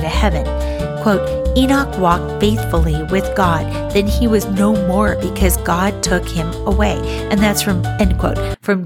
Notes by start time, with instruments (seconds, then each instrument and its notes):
Already playing: nylon-string guitar A#3 D4 A4, bassoon A#3, cavaquinho D5 G5 A#5
0.13 upright bass C2, nylon-string guitar D3, bassoon D4, pandeiro, shaker, surdo
0.30 nylon-string guitar A#3 D4 A4, bassoon C4, cavaquinho D5 G5 A#5, pandeiro, shaker
0.45 bassoon D4, cavaquinho A4 D5 G5 A#5, pandeiro
0.60 cavaquinho D5 G5 A#5, pandeiro, shaker, surdo
0.79 upright bass D2, nylon-string guitar D3 F#3 A3 D4, cavaquinho D4 A4 D5 F#5, pandeiro, shaker, surdo
0.96 cavaquinho A4 D5 F#5, pandeiro, shaker
1.11 bassoon C4, cavaquinho D4 A4 D5 F#5, pandeiro
1.26 nylon-string guitar F#3 A3 D4, muted cavaquinho stroke, pandeiro, shaker, surdo
1.45 upright bass D2, nylon-string guitar A2, pandeiro, shaker, surdo
1.62 cavaquinho A4 D5 F#5, pandeiro, shaker
1.77 nylon-string guitar F#3 A3 D4, bassoon A#3, cavaquinho D4 A4 D5 F#5, pandeiro, shaker, surdo
1.92 bassoon A3, cavaquinho A4 D5 F#5, pandeiro, shaker
2.10 upright bass D2, nylon-string guitar D3 F#3 A3 D4, cavaquinho D4 A4 D5 F#5, pandeiro, shaker, surdo
2.28 cavaquinho A4 D5 F#5, pandeiro, shaker
2.42 upright bass A1, muted cavaquinho stroke, pandeiro, shaker
2.57 nylon-string guitar F#3 A3 D4, cavaquinho A4 D5 F#5, pandeiro, shaker, surdo
2.76 upright bass D2, nylon-string guitar A2, pandeiro, shaker, surdo
2.93 upright bass D3, cavaquinho A4 D5 F#5, pandeiro, shaker
3.08 upright bass C3, nylon-string guitar F#3 A3 D4, bassoon C4, cavaquinho D4 A4 D5 F#5, pandeiro
3.24 upright bass A2, cavaquinho A4 D5 F#5, pandeiro, shaker, surdo
3.42 upright bass G1, nylon-string guitar G2 G3 A#3 D4, cavaquinho D4 A#4 D5 G5, bassoon D4, pandeiro, shaker, surdo
3.59 cavaquinho A#4 D5 G5, pandeiro, shaker
3.72 cavaquinho D4 A#4 D5 G5, bassoon D4, pandeiro
3.88 nylon-string guitar G3 A#3 D4, muted cavaquinho stroke, pandeiro, shaker, surdo
4.08 upright bass A#1, nylon-string guitar D3, pandeiro, shaker, surdo
4.24 cavaquinho A#4 D5 G5, pandeiro, shaker
4.39 nylon-string guitar G3 A#3 D4, bassoon A#3, cavaquinho D4 A#4 D5 G5, pandeiro, shaker, surdo
4.54 bassoon C4, cavaquinho A#4 D5 G5, pandeiro, shaker
4.73 upright bass C2, nylon-string guitar C3 G3 C4 E4, cavaquinho E4 G4 C5 E5, pandeiro, shaker, surdo
4.89 cavaquinho G4 C5 E5, pandeiro, shaker
5.05 upright bass G2, muted cavaquinho stroke, pandeiro
5.19 nylon-string guitar G3 C4, bassoon A3, cavaquinho G4 C5 E5, pandeiro, shaker, surdo
5.23 nylon-string guitar E4
5.40 upright bass G2, nylon-string guitar G2, bassoon A#3, pandeiro, shaker, surdo
5.56 bassoon A3, cavaquinho G4 C5 E5, pandeiro, shaker
5.70 bassoon G3, nylon-string guitar G3 C4 E4, cavaquinho E4 G4 C5 E5, pandeiro
5.86 cavaquinho G4 C5 E5, pandeiro, shaker, surdo
6.05 upright bass A1, nylon-string guitar A2 E3 A3 C#4, bassoon A3, cavaquinho E4 A4 C#5 E5, pandeiro, shaker, surdo
6.22 cavaquinho A4 C#5 E5, pandeiro, shaker
6.37 nylon-string guitar E3 A3 C#4, bassoon A3, cavaquinho E4 A4 C#5 E5, pandeiro, shaker
6.52 muted cavaquinho stroke, pandeiro, shaker, surdo
6.71 upright bass A1, pandeiro, shaker, surdo
6.88 nylon-string guitar E3 A3 C#4, cavaquinho A4 C#5 E5, pandeiro, shaker
7.03 cavaquinho E4 A4 C#5 E5, pandeiro, surdo
7.18 cavaquinho A4 C#5 E5, pandeiro, shaker
7.37 upright bass D2, nylon-string guitar D3 F#3 A3 D4, cavaquinho D4 A4 D5 F#5, pandeiro, shaker, surdo
7.54 cavaquinho A4 D5 F#5, pandeiro, shaker
7.68 upright bass A1, nylon-string guitar F#3 A3 D4, muted cavaquinho stroke, pandeiro, shaker
7.84 cavaquinho A4 D5 F#5, pandeiro, shaker, surdo
8.03 upright bass G#1, pandeiro, shaker, surdo
8.20 nylon-string guitar F#3 A3 D4, cavaquinho A4 D5 F#5, pandeiro, shaker
8.35 bassoon G3, cavaquinho D4 A4 D5 F#5, pandeiro, shaker
8.50 cavaquinho F#5, pandeiro, shaker, surdo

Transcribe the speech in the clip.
to heaven. Quote, Enoch walked faithfully with God, then he was no more because God took him away. And that's from, end quote, from